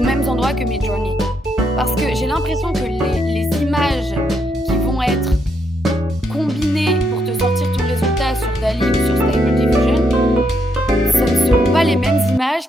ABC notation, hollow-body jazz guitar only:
X:1
M:4/4
L:1/8
Q:"Swing" 1/4=155
K:Amix
V:1 name="Hollow-body jazz guitar"
[A,DF]4- [A,DF] z3 | [A,DF]3 z4 [E,D^Gc] | z3 [E,D^Gc] z [E,DGc] z2 | [G,CF] z [G,CF] z3 [E,D^Gc] z |
z3 F3 B2 | A G2 A z3 A- | A2 d2 =c B2 c | z3 B3 e2 |]